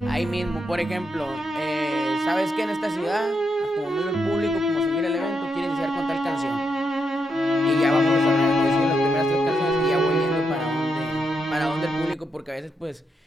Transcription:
Already playing: G#2 B3 B4
0.23 A#3
0.81 G#2 D#4
1.91 B4 D#5
3.05 G#4 B4 D#5
3.87 F#4
4.13 G#2 E4
5.20 C#4 A#4 E5
6.28 A#4 E5
7.32 C#3 E4 C#5 G#5
8.93 G#4
9.49 E3 F#4 B4
10.31 E4
10.58 D#3 D#4 A#4 G5
11.70 G5

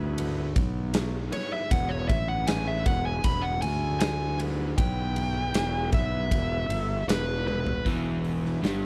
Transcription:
Already playing: D2 B3 E4 G#4 B4
0.18 ride
0.56 B1, kick, ride
0.94 snare, ride
1.30 B3 E4 G#4 B4 C#5, muted fingered electric bass stroke, ride
1.53 E5
1.69 E1 B3 E4 G#4 C#5 F#5, kick, ride
1.89 C#5
2.08 A1 E5, kick, ride
2.27 B3 E4 G#4 B4 F#5
2.47 G#5, snare, ride
2.67 E5
2.86 E1 F#5, kick, ride
3.06 G#5
3.24 E1 B5, kick, ride
3.42 F#5
3.62 D2 G#5, ride
4.00 G#5, snare, ride
4.38 B3 E4 G#4 B4, ride
4.77 B1 B3 E4 G#4 B4 G5, kick, ride
5.16 ride
5.32 B3 E4 G#4 B4
5.54 E1, snare, ride
5.92 B1 E5, kick, ride
6.31 E1, kick, ride
6.69 G1, ride
7.08 E1 B4, snare, ride
7.44 B3 E4 G#4 B4
7.48 high tom
7.66 floor tom
7.81 B3 E4 B4 G#5
7.85 E1 E2 E3, kick, open hi-hat
8.24 open hi-hat
8.45 snare
8.62 G1 G2 G3, snare, open hi-hat

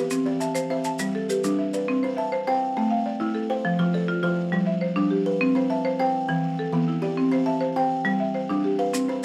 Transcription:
Already playing: G4 B4 C5
0.10 C4, maracas
0.26 C4 D5
0.40 E5 A5, maracas
0.55 C5, maracas
0.70 C4 C5 E5
0.84 A5, maracas
0.99 G3 C4, maracas
1.15 A4
1.29 G4 B4, maracas
1.44 G3 D4, maracas
1.59 E5
1.73 B4 D5, maracas
1.88 C4
2.03 C4 C5
2.17 E5 A5
2.32 C5
2.47 C4 C5 G5
2.77 A3 C4
2.91 F5
3.06 D5
3.20 A3 E4
3.35 A4
3.50 C5 G5
3.65 F3
3.79 F3 F4
3.94 A4 D5
4.08 F4
4.23 F3 F4 C5
4.52 F3 G3
4.66 E5
4.81 C5
4.96 G3 D4
5.10 G4
5.26 B4
5.41 C4
5.55 C4 C5
5.70 E5 A5
5.85 C5
6.00 C4 C5 G5
6.28 E3 C4
6.59 A4
6.73 E3 B3
6.88 E4
7.02 G4 D5
7.17 C4
7.32 C4 C5
7.46 E5 A5
7.61 C5
7.76 C4 C5 G5
8.05 G3 C4
8.20 E5
8.34 C5
8.49 G3 D4
8.64 G4
8.79 B4 F5
8.93 C4, maracas
9.08 C4 C5

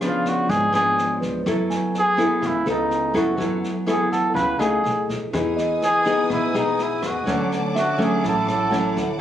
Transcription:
Already playing: C#3 C#5
0.01 F3 B3 D4, cross-stick, snare
0.07 F4
0.25 F#4, kick, snare
0.49 G#1 G#2 G#4, kick, snare
0.72 G#1 F3 B3 D4 G#4, cross-stick, snare
0.98 snare
1.21 C#2 B4, kick, snare
1.46 F#2 F#3 B3 E4 A4, kick, cross-stick, snare
1.70 G#5, snare
1.95 snare
1.99 G#4
2.17 B3 E4 A4, kick, snare
2.41 C#2 C#3, kick, cross-stick, snare
2.47 E4
2.66 C#2 B3 D#4 A4, snare
2.91 snare
3.14 F#2 B3 E4 F#4 A4, kick, cross-stick, snare
3.37 F#2 F#3 B3 E4 A4, kick, snare
3.64 snare
3.86 B3 E4 G#4 A4, cross-stick, snare
4.12 A4 F#5, kick, snare
4.34 C#2 C#3 B4, kick, snare
4.59 C#2 A3 D#4 G#4, cross-stick, snare
4.84 B1, snare
5.09 B1, kick, snare
5.32 E2 E3 B3 D#4 G#4 B4 G#5 D#6, kick, cross-stick, snare
5.57 D#5, snare
5.82 G#4, snare
6.05 B3 D#4 G#4, kick, snare
6.29 B1 B2, kick, cross-stick, snare
6.33 E4
6.54 B1 B3 D#4 G#4, snare
6.58 D#4
6.79 E4, snare
7.02 E2, kick, cross-stick, snare
7.06 F#4
7.26 D2 D3 F#3 A3 C#4 F#5 A5 D6, kick, snare
7.52 snare
7.76 F#4 E5, cross-stick, snare
7.98 F#3 A3 C#4, kick, snare
8.04 G#4
8.23 A1 A2, kick, snare
8.28 A4
8.47 A1 A4, cross-stick, snare
8.71 F#3 A3 C#4 F#5, snare
8.97 D2, kick, snare

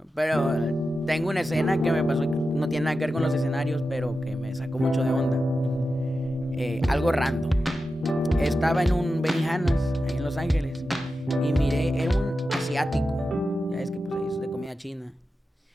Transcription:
0.33 D#3 A#3 F4
0.37 G4 D5
1.54 D#3 A#3 F4
1.59 G4 A4
1.81 D#3 A#3 F4
1.85 G4 D5
3.17 C3 C4 E4
3.21 B4 D5
4.79 C3 C4 E4
4.84 B4 E5
5.05 C3 C4 E4
5.10 B4 C#5
5.18 D5
6.82 D#2 D#3 A#3 F4, kick, closed hi-hat
6.86 G4 C#5
6.94 D5
7.26 closed hi-hat
7.52 kick
7.66 snare, clap, closed hi-hat
8.03 D#3 A#3 F4, closed hi-hat
8.07 G4 D5
8.29 D2 D#3 A#3 F4, kick, closed hi-hat
8.34 G4 D5
8.46 closed hi-hat
8.75 snare
8.86 kick, closed hi-hat
9.27 snare, clap, closed hi-hat
9.65 C2 C3 C4 E4, kick, closed hi-hat
9.69 B4 D5
9.95 closed hi-hat
10.09 closed hi-hat
10.50 kick, closed hi-hat
10.75 closed hi-hat
10.91 snare, clap, closed hi-hat
11.27 C3 C4 E4, closed hi-hat
11.32 B4 D5
11.53 C2 C3 C4 E4, kick, closed hi-hat
11.58 B4 E5
11.70 closed hi-hat
11.99 snare
12.10 B4, kick, closed hi-hat
12.39 closed hi-hat
12.50 A4 A5, snare, clap, closed hi-hat
12.78 G5
12.92 D2 E5, closed hi-hat
13.19 D5
13.31 F3 G3 D4 G4
14.11 G4

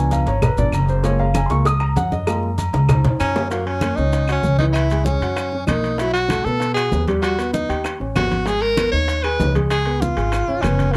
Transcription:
Already playing: C#2 F3 B3 D4 G#5
0.11 F5, cowbell, high conga, low agogo, maracas
0.26 G#1 C#5, cowbell, high conga, low agogo, maracas
0.42 B4, cowbell, high conga, low conga, low agogo, claves, maracas
0.57 G#1 F3 B3 D4 D5, cowbell, high conga, low conga, maracas
0.72 F#1, cowbell, high conga, low agogo, claves, maracas
0.88 C5, high conga, maracas
1.04 G#3 A#3 F4 C#5, cowbell, high conga, low agogo, maracas
1.19 F5, high conga, low agogo
1.34 G#5, cowbell, high conga, low agogo, claves, maracas
1.46 C#2 C6, cowbell
1.51 G#3 A#3 F4 C#6, maracas
1.65 D#6, cowbell, high conga, low agogo, maracas
1.80 A#5, high conga, low agogo, claves
1.96 F#2 F#5, cowbell, high conga, maracas
2.12 D#5, high conga, maracas
2.27 G#3 A#3 F4, cowbell, high conga, low agogo, claves, maracas
2.43 high conga
2.58 cowbell, high conga, low agogo, maracas
2.73 C#2, cowbell, high bongo, high conga, low agogo, maracas
2.89 cowbell, high conga, low conga, high timbale, low agogo, claves, maracas
3.04 F2, cowbell, high bongo, high conga, low conga, high timbale
3.20 F#2 C#4, cowbell, high conga, low agogo, claves, maracas
3.36 low bongo, high conga, low timbale, maracas
3.50 F#3 A#3 F#4, high bongo, high conga, high timbale, maracas
3.66 C#4, high conga, high timbale
3.81 A#3 A#4, high bongo, high conga, high timbale, claves, maracas
3.96 C#2 C#4 D#4 C#5, high bongo, high conga, maracas
4.13 high bongo, high conga, high timbale, maracas
4.28 F#4 F#5, high bongo, high conga, high timbale, claves, maracas
4.32 C#4
4.43 C#2 C#4 C#5, high bongo, low bongo, high conga, maracas
4.58 E3 D#4 E4, high bongo, high conga, high timbale, maracas
4.72 E4, high bongo, high conga, high timbale, claves, maracas
4.90 G#3 G#4, high conga, high timbale, maracas
5.05 C#4, high bongo, high conga, maracas
5.21 F#2 F#4 F#5, high bongo, high timbale, maracas
5.36 high bongo, high conga, high timbale, claves, maracas
5.52 C#4 C#5, high bongo, high conga
5.67 B1 A#3 D#4 A#4, high bongo, low bongo, high conga, high timbale, claves, maracas
5.83 high bongo, high timbale, maracas
5.98 F#3 E4 F#4, high bongo, high conga, high timbale, maracas
6.13 F#4, high conga, high timbale, maracas
6.29 A3 A4, high bongo, high conga, high timbale, claves, maracas
6.45 B2 B3 A4 B4, high bongo, high conga, maracas
6.60 high bongo, high conga, high timbale, maracas
6.74 F#4 G#4 F#5, high bongo, high conga, high timbale, claves, maracas
6.92 D#2 B3 B4, high bongo, low bongo, high conga, low timbale, maracas
7.07 G3 G4, high bongo, high conga, high timbale, maracas
7.22 F#4, high bongo, high conga, high timbale, claves, maracas
7.38 B3 B4, high conga, high timbale, maracas
7.53 D#4, high bongo, high conga, maracas
7.69 D#2 G4 G5, high bongo, high timbale, maracas
7.84 high bongo, high conga, high timbale, claves, maracas
8.00 A1 C#4 C#5, high bongo, high conga
8.15 G#1 B3 F#4 B4, high bongo, low bongo, high conga, high timbale, low timbale, claves, maracas
8.30 high bongo, high conga, high timbale, maracas
8.46 G#3 G#4, high bongo, high conga, high timbale, maracas
8.62 A#4, high conga, high timbale
8.77 B3 B4, high bongo, high conga, high timbale, claves, maracas
8.92 D#2 D#4 C#5 D#5, high bongo, high conga, maracas
9.08 high bongo, high conga, high timbale, maracas
9.23 G#4 B4 G#5, high bongo, high conga, high timbale, claves
9.39 C#2 D#4 D#5, high bongo, low bongo, high conga, low timbale, maracas
9.55 G#3 G#4, high bongo, high conga, high timbale, maracas
9.70 G#4, high bongo, high conga, high timbale, claves, maracas
9.86 B3 B4, high conga, high timbale
10.01 F4, high bongo, high conga, maracas
10.17 G#1 G#4 G#5, high bongo, high timbale, maracas
10.32 high bongo, high conga, high timbale, claves, maracas
10.48 G#1 C#4 C#5, high bongo, high conga
10.62 F#1 B3 C#4 B4, high bongo, low bongo, high conga, high timbale, claves, maracas
10.79 high bongo, high conga, high timbale, maracas
10.92 A#3

